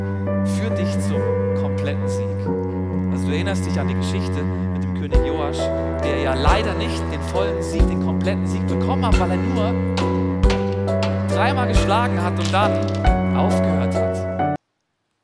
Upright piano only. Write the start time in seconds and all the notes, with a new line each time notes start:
Already playing: G3 D4 B4
0.26 G3 D5
0.71 G3 D5
1.14 G3 B4
1.21 A#4
1.28 B4
2.02 B4
2.46 F#3 C#4 A#4
2.92 F#3
3.36 F#3
3.81 F#3
5.12 E3 G4 B4
5.59 C#5 E5
6.02 E4 G4 B4 D5
6.47 E4 G4 B4 C#5
7.35 E4 G4 B4
7.72 E4
7.79 F#3 C#4 F#4
8.69 C#4 F#4 B4
9.12 C#4 F#4 B4
9.57 B4
10.01 C#4 F#4 B4 B5
10.44 G3 G4 B4
10.87 C#5 E5
11.30 E4 G4 B4 D5
11.75 E4 G4 B4 D5
12.62 D4 E4 G4 C#5 E5
13.04 F#3 C#5 F#5
13.50 C#5 E5
13.95 F#4 A#4 C#5 E5
14.39 D3 D5 F#5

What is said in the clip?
führt dich zum kompletten Sieg. Also du erinnerst dich an die Geschichte mit dem König Joasch, der ja leider nicht den vollen Sieg, den kompletten Sieg bekommen hat, weil er nur dreimal geschlagen hat und dann aufgehört hat.